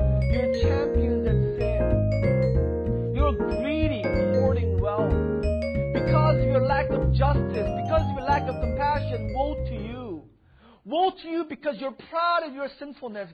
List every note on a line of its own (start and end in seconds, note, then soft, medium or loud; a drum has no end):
0.00 0.29 C2 medium
0.00 0.16 G#3 medium
0.00 0.16 C#4 medium
0.00 0.16 G4 medium
0.00 0.16 C5 medium
0.00 0.16 D#5 medium
0.00 0.16 D#5 loud
0.22 0.32 C#5 medium
0.30 0.61 D#2 medium
0.30 0.51 C5 medium
0.54 1.25 A#4 medium
0.62 0.81 F2 medium
0.62 1.52 F3 medium
0.62 1.52 A#3 medium
0.62 1.52 D#4 medium
0.62 1.52 G#4 medium
0.62 1.52 C5 medium
0.82 muted upright bass stroke soft
0.94 1.26 D#2 medium
1.27 1.45 C2 medium
1.27 1.61 G#4 medium
1.46 muted upright bass stroke soft
1.58 1.90 A#1 medium
1.58 2.13 D#5 loud
1.80 1.90 F3 medium
1.80 1.91 A#3 medium
1.80 1.90 D#4 medium
1.80 1.91 G#4 medium
1.80 1.91 C5 medium
1.90 2.22 G#1 medium
2.12 2.24 C#5 medium
2.22 2.54 C2 medium
2.22 2.41 G3 medium
2.22 2.40 C4 medium
2.22 2.40 F4 medium
2.22 2.41 A#4 medium
2.22 2.42 C5 medium
2.22 2.40 C#5 medium
2.43 3.21 A#4 medium
2.55 2.85 D#2 medium
2.55 3.03 F3 medium
2.55 3.03 A#3 soft
2.55 3.03 D#4 medium
2.55 3.03 G#4 soft
2.55 3.03 C5 medium
2.86 3.18 A#1 medium
3.18 3.37 D2 medium
3.18 3.49 G#4 medium
3.39 3.50 F3 medium
3.39 3.50 A#3 medium
3.39 3.50 D#4 medium
3.39 3.51 G#4 medium
3.39 3.51 A#4 medium
3.39 muted upright bass stroke soft
3.51 3.82 D#2 medium
3.51 3.99 D#5 medium
3.82 4.13 G#2 medium
4.03 4.45 F3 medium
4.03 4.45 A#3 medium
4.03 4.45 D#4 medium
4.03 4.45 G#4 medium
4.03 4.45 C5 medium
4.03 4.15 C#5 medium
4.13 4.45 G2 medium
4.13 4.33 C5 medium
4.34 5.13 A#4 medium
4.45 4.77 F2 medium
4.78 5.09 G#2 medium
4.98 5.40 D#3 medium
4.98 5.40 G#3 medium
4.98 5.40 C#4 medium
4.98 5.40 G4 medium
4.98 5.40 A#4 medium
5.10 5.41 D#2 medium
5.10 5.41 G#4 medium
5.43 5.74 D#2 medium
5.43 5.52 D#5 medium
5.62 5.95 C#5 medium
5.75 6.05 C#2 medium
5.94 6.36 F3 medium
5.94 6.36 A#3 medium
5.94 6.36 D#4 medium
5.94 6.36 G#4 medium
5.94 6.36 C5 medium
5.94 6.01 C5 medium
6.06 6.37 C2 medium
6.06 6.16 C#5 medium
6.26 6.98 C5 medium
6.39 6.68 A#1 medium
6.69 6.88 C#2 medium
6.89 7.01 D#3 medium
6.89 7.00 G#3 medium
6.89 7.01 C#4 medium
6.89 7.01 G4 medium
6.89 7.01 A#4 medium
6.89 muted upright bass stroke soft
7.02 7.33 C2 medium
7.34 7.65 F2 medium
7.34 8.22 C3 medium
7.34 8.22 G3 medium
7.34 8.22 F4 medium
7.34 8.23 A#4 medium
7.34 8.22 C#5 medium
7.54 7.66 D#5 medium
7.65 7.96 G#2 medium
7.65 7.85 F5 medium
7.86 7.97 G5 medium
7.97 8.15 G2 medium
7.97 8.17 G#5 medium
8.17 8.30 F5 medium
8.17 muted upright bass stroke soft
8.28 8.60 F2 medium
8.28 9.17 D#3 medium
8.28 9.17 G#3 medium
8.28 9.17 C#4 medium
8.28 9.17 G4 medium
8.28 9.17 A#4 medium
8.32 8.50 G5 medium
8.51 8.62 D#5 medium
8.62 8.73 D#2 medium
8.62 8.81 C5 medium
8.72 8.82 A#1 medium
8.82 8.92 G#1 medium
8.82 8.93 C#5 medium
8.94 9.24 G#1 medium
8.94 9.14 D#5 medium
9.14 9.25 C#5 medium
9.25 9.56 A#1 medium
9.29 9.75 C5 medium
9.58 9.88 C2 medium
9.76 10.18 D#3 medium
9.76 10.18 G#3 medium
9.76 10.18 C#4 medium
9.76 10.18 G4 medium
9.76 10.18 A#4 medium
9.76 9.89 A#4 medium
9.89 10.19 G#1 medium
9.89 10.20 G#4 medium
10.21 10.31 A#1 medium
10.31 10.41 G#1 medium
10.42 10.51 F1 medium
10.52 10.82 C#2 medium
10.83 11.14 C2 medium
10.83 11.16 F3 medium
10.83 11.16 A#3 soft
10.83 11.16 D#4 soft
10.83 11.16 G#4 soft
10.83 11.17 C5 medium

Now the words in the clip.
you're champions at sin. You're greedy, hoarding wealth. Because of your lack of justice, because of your lack of compassion, woe to you. Woe to you because you're proud of your sinfulness.